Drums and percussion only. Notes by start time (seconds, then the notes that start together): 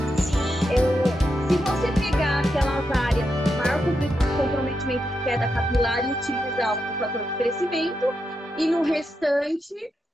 0.18 kick, snare, ride, tambourine
0.33 kick, ride, tambourine
0.61 snare, ride, tambourine
0.76 kick, clap, ride, tambourine
1.05 snare, ride, tambourine
1.20 kick, ride, tambourine
1.50 snare, ride, tambourine
1.66 clap, ride, tambourine
1.96 kick, snare, ride, tambourine
2.13 kick, ride, tambourine
2.44 snare, ride, tambourine
2.61 kick, clap, ride, tambourine
2.94 kick, snare, ride, tambourine
3.11 kick, ride, tambourine
3.46 snare, ride, tambourine
3.64 snare, clap, tambourine
3.83 high tom
4.01 mid tom, tambourine
4.10 floor tom
4.20 kick, clap, crash
5.37 mid tom
5.55 floor tom
5.75 kick